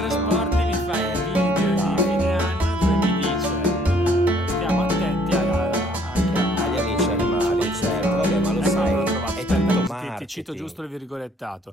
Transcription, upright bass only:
0, 0, Header, 1, 2, 480
1, 0, Start_track
1, 0, Key_signature, -1, "minor"
1, 0, Tempo, 417246
1, 1798, Time_signature, 4, 2, 24, 8
1, 11358, End_track
2, 0, Start_track
2, 0, Title_t, "Upright bass"
2, 0, Program_c, 0, 32
2, 0, Note_on_c, 0, 38, 83
2, 529, Note_off_c, 0, 38, 0
2, 594, Note_on_c, 0, 38, 83
2, 1270, Note_off_c, 0, 38, 0
2, 1318, Note_on_c, 0, 33, 78
2, 2448, Note_off_c, 0, 33, 0
2, 2521, Note_on_c, 0, 40, 93
2, 2966, Note_off_c, 0, 40, 0
2, 3002, Note_on_c, 0, 40, 72
2, 3223, Note_off_c, 0, 40, 0
2, 3240, Note_on_c, 0, 38, 75
2, 4370, Note_off_c, 0, 38, 0
2, 4437, Note_on_c, 0, 41, 96
2, 5113, Note_off_c, 0, 41, 0
2, 5164, Note_on_c, 0, 33, 83
2, 6292, Note_off_c, 0, 33, 0
2, 6357, Note_on_c, 0, 40, 91
2, 7032, Note_off_c, 0, 40, 0
2, 7075, Note_on_c, 0, 38, 82
2, 8207, Note_off_c, 0, 38, 0
2, 8274, Note_on_c, 0, 33, 90
2, 8950, Note_off_c, 0, 33, 0
2, 8989, Note_on_c, 0, 33, 76
2, 10122, Note_off_c, 0, 33, 0
2, 10192, Note_on_c, 0, 40, 89
2, 10639, Note_off_c, 0, 40, 0
2, 10671, Note_on_c, 0, 40, 77
2, 10896, Note_off_c, 0, 40, 0
2, 10915, Note_on_c, 0, 38, 76
2, 11358, Note_off_c, 0, 38, 0
2, 11358, End_track
0, 0, End_of_file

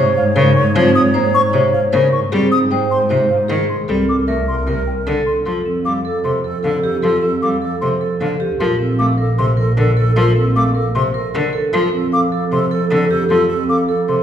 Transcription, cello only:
0, 0, Header, 1, 2, 480
1, 0, Start_track
1, 0, Tempo, 392157
1, 924, Time_signature, 4, 2, 24, 8
1, 17408, End_track
2, 0, Start_track
2, 0, Title_t, "Cello"
2, 0, Program_c, 0, 42
2, 0, Note_on_c, 0, 48, 97
2, 147, Note_off_c, 0, 48, 0
2, 442, Note_on_c, 0, 49, 121
2, 623, Note_off_c, 0, 49, 0
2, 926, Note_on_c, 0, 53, 118
2, 1105, Note_off_c, 0, 53, 0
2, 1400, Note_on_c, 0, 58, 86
2, 1582, Note_off_c, 0, 58, 0
2, 1879, Note_on_c, 0, 48, 99
2, 2061, Note_off_c, 0, 48, 0
2, 2363, Note_on_c, 0, 49, 104
2, 2543, Note_off_c, 0, 49, 0
2, 2844, Note_on_c, 0, 55, 117
2, 3024, Note_off_c, 0, 55, 0
2, 3311, Note_on_c, 0, 56, 82
2, 3496, Note_off_c, 0, 56, 0
2, 3798, Note_on_c, 0, 48, 93
2, 3981, Note_off_c, 0, 48, 0
2, 4278, Note_on_c, 0, 51, 100
2, 4461, Note_off_c, 0, 51, 0
2, 4762, Note_on_c, 0, 55, 94
2, 4943, Note_off_c, 0, 55, 0
2, 5236, Note_on_c, 0, 57, 65
2, 5419, Note_off_c, 0, 57, 0
2, 5716, Note_on_c, 0, 48, 78
2, 5899, Note_off_c, 0, 48, 0
2, 6206, Note_on_c, 0, 50, 96
2, 6385, Note_off_c, 0, 50, 0
2, 6686, Note_on_c, 0, 53, 77
2, 6865, Note_off_c, 0, 53, 0
2, 7169, Note_on_c, 0, 55, 59
2, 7347, Note_off_c, 0, 55, 0
2, 7646, Note_on_c, 0, 48, 74
2, 7825, Note_off_c, 0, 48, 0
2, 8130, Note_on_c, 0, 50, 88
2, 8308, Note_off_c, 0, 50, 0
2, 8608, Note_on_c, 0, 53, 85
2, 8786, Note_off_c, 0, 53, 0
2, 9092, Note_on_c, 0, 55, 66
2, 9269, Note_off_c, 0, 55, 0
2, 9576, Note_on_c, 0, 48, 80
2, 9751, Note_off_c, 0, 48, 0
2, 10048, Note_on_c, 0, 50, 88
2, 10227, Note_off_c, 0, 50, 0
2, 10533, Note_on_c, 0, 53, 105
2, 10710, Note_off_c, 0, 53, 0
2, 11005, Note_on_c, 0, 57, 71
2, 11185, Note_off_c, 0, 57, 0
2, 11488, Note_on_c, 0, 48, 87
2, 11667, Note_off_c, 0, 48, 0
2, 11962, Note_on_c, 0, 50, 98
2, 12143, Note_off_c, 0, 50, 0
2, 12441, Note_on_c, 0, 53, 108
2, 12622, Note_off_c, 0, 53, 0
2, 12930, Note_on_c, 0, 57, 72
2, 13108, Note_off_c, 0, 57, 0
2, 13407, Note_on_c, 0, 48, 88
2, 13586, Note_off_c, 0, 48, 0
2, 13892, Note_on_c, 0, 50, 106
2, 14069, Note_off_c, 0, 50, 0
2, 14361, Note_on_c, 0, 53, 108
2, 14542, Note_off_c, 0, 53, 0
2, 15322, Note_on_c, 0, 48, 81
2, 15503, Note_off_c, 0, 48, 0
2, 15798, Note_on_c, 0, 50, 102
2, 15981, Note_off_c, 0, 50, 0
2, 16284, Note_on_c, 0, 53, 95
2, 16464, Note_off_c, 0, 53, 0
2, 17244, Note_on_c, 0, 48, 74
2, 17408, Note_off_c, 0, 48, 0
2, 17408, End_track
0, 0, End_of_file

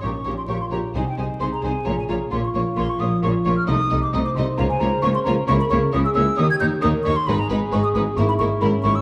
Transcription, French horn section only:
0, 0, Header, 1, 2, 480
1, 0, Start_track
1, 0, Tempo, 456274
1, 34, Time_signature, 4, 2, 24, 8
1, 4353, Tempo, 448430
1, 9569, End_track
2, 0, Start_track
2, 0, Title_t, "French horn section"
2, 0, Program_c, 0, 60
2, 20, Note_on_c, 0, 61, 64
2, 499, Note_off_c, 0, 61, 0
2, 501, Note_on_c, 0, 65, 67
2, 992, Note_off_c, 0, 65, 0
2, 997, Note_on_c, 0, 63, 59
2, 1475, Note_on_c, 0, 68, 76
2, 1481, Note_off_c, 0, 63, 0
2, 2416, Note_off_c, 0, 68, 0
2, 2441, Note_on_c, 0, 65, 76
2, 3848, Note_off_c, 0, 65, 0
2, 3866, Note_on_c, 0, 63, 75
2, 4338, Note_off_c, 0, 63, 0
2, 4362, Note_on_c, 0, 72, 90
2, 5772, Note_off_c, 0, 72, 0
2, 5780, Note_on_c, 0, 70, 94
2, 6263, Note_off_c, 0, 70, 0
2, 6278, Note_on_c, 0, 68, 86
2, 6750, Note_off_c, 0, 68, 0
2, 6768, Note_on_c, 0, 67, 90
2, 7234, Note_on_c, 0, 70, 97
2, 7245, Note_off_c, 0, 67, 0
2, 7558, Note_off_c, 0, 70, 0
2, 7703, Note_on_c, 0, 68, 103
2, 8648, Note_off_c, 0, 68, 0
2, 8670, Note_on_c, 0, 64, 88
2, 9138, Note_on_c, 0, 61, 92
2, 9150, Note_off_c, 0, 64, 0
2, 9569, Note_off_c, 0, 61, 0
2, 9569, End_track
0, 0, End_of_file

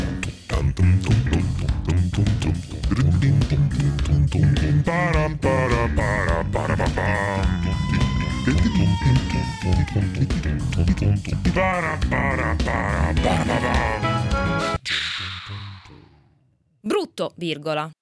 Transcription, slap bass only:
0, 0, Header, 1, 3, 480
1, 0, Start_track
1, 0, Key_signature, 2, "major"
1, 0, Tempo, 574163
1, 1413, Time_signature, 4, 2, 24, 8
1, 12342, End_track
2, 0, Start_track
2, 0, Title_t, "Slap bass"
2, 0, Program_c, 0, 36
2, 0, Note_on_c, 0, 42, 79
2, 159, Note_off_c, 0, 42, 0
2, 690, Note_on_c, 0, 42, 89
2, 881, Note_off_c, 0, 42, 0
2, 1054, Note_on_c, 0, 38, 86
2, 1148, Note_off_c, 0, 38, 0
2, 1174, Note_on_c, 0, 28, 88
2, 1268, Note_off_c, 0, 28, 0
2, 1293, Note_on_c, 0, 30, 89
2, 1388, Note_off_c, 0, 30, 0
2, 1413, Note_on_c, 0, 31, 93
2, 1603, Note_off_c, 0, 31, 0
2, 1775, Note_on_c, 0, 31, 84
2, 1869, Note_off_c, 0, 31, 0
2, 1894, Note_on_c, 0, 30, 89
2, 2084, Note_off_c, 0, 30, 0
2, 2618, Note_on_c, 0, 30, 85
2, 2806, Note_off_c, 0, 30, 0
2, 2976, Note_on_c, 0, 31, 73
2, 3071, Note_off_c, 0, 31, 0
2, 3097, Note_on_c, 0, 35, 78
2, 3191, Note_off_c, 0, 35, 0
2, 3218, Note_on_c, 0, 37, 84
2, 3335, Note_off_c, 0, 37, 0
2, 3335, Note_on_c, 0, 38, 93
2, 3525, Note_off_c, 0, 38, 0
2, 3700, Note_on_c, 0, 38, 68
2, 3793, Note_off_c, 0, 38, 0
2, 3817, Note_on_c, 0, 42, 76
2, 4006, Note_off_c, 0, 42, 0
2, 4539, Note_on_c, 0, 42, 86
2, 4727, Note_off_c, 0, 42, 0
2, 4896, Note_on_c, 0, 38, 82
2, 4991, Note_off_c, 0, 38, 0
2, 5024, Note_on_c, 0, 28, 85
2, 5116, Note_off_c, 0, 28, 0
2, 5145, Note_on_c, 0, 30, 89
2, 5237, Note_off_c, 0, 30, 0
2, 5257, Note_on_c, 0, 31, 93
2, 5447, Note_off_c, 0, 31, 0
2, 5612, Note_on_c, 0, 31, 86
2, 5709, Note_off_c, 0, 31, 0
2, 5736, Note_on_c, 0, 30, 83
2, 5926, Note_off_c, 0, 30, 0
2, 6455, Note_on_c, 0, 30, 84
2, 6645, Note_off_c, 0, 30, 0
2, 6815, Note_on_c, 0, 31, 81
2, 6911, Note_off_c, 0, 31, 0
2, 6933, Note_on_c, 0, 35, 84
2, 7030, Note_off_c, 0, 35, 0
2, 7057, Note_on_c, 0, 37, 88
2, 7152, Note_off_c, 0, 37, 0
2, 7175, Note_on_c, 0, 38, 87
2, 7366, Note_off_c, 0, 38, 0
2, 7534, Note_on_c, 0, 38, 86
2, 7630, Note_off_c, 0, 38, 0
2, 7656, Note_on_c, 0, 42, 87
2, 7846, Note_off_c, 0, 42, 0
2, 8372, Note_on_c, 0, 42, 91
2, 8563, Note_off_c, 0, 42, 0
2, 8735, Note_on_c, 0, 38, 80
2, 8831, Note_off_c, 0, 38, 0
2, 8858, Note_on_c, 0, 28, 86
2, 8953, Note_off_c, 0, 28, 0
2, 8977, Note_on_c, 0, 30, 92
2, 9072, Note_off_c, 0, 30, 0
2, 9094, Note_on_c, 0, 31, 92
2, 9284, Note_off_c, 0, 31, 0
2, 9459, Note_on_c, 0, 31, 82
2, 9553, Note_off_c, 0, 31, 0
2, 9573, Note_on_c, 0, 30, 82
2, 9764, Note_off_c, 0, 30, 0
2, 10049, Note_on_c, 0, 35, 98
2, 10241, Note_off_c, 0, 35, 0
2, 10294, Note_on_c, 0, 39, 82
2, 10483, Note_off_c, 0, 39, 0
2, 10652, Note_on_c, 0, 42, 94
2, 10747, Note_off_c, 0, 42, 0
2, 10767, Note_on_c, 0, 37, 86
2, 10864, Note_off_c, 0, 37, 0
2, 10885, Note_on_c, 0, 39, 92
2, 10983, Note_off_c, 0, 39, 0
2, 11010, Note_on_c, 0, 40, 89
2, 11200, Note_off_c, 0, 40, 0
2, 11244, Note_on_c, 0, 40, 107
2, 11530, Note_off_c, 0, 40, 0
2, 11724, Note_on_c, 0, 47, 88
2, 11915, Note_off_c, 0, 47, 0
2, 12083, Note_on_c, 0, 52, 88
2, 12179, Note_off_c, 0, 52, 0
2, 12342, End_track
3, 0, Start_track
3, 0, Title_t, "Muted slap bass strokes"
3, 11966, Note_on_c, 9, 29, 51
3, 12049, Note_off_c, 9, 29, 0
3, 12342, End_track
0, 0, End_of_file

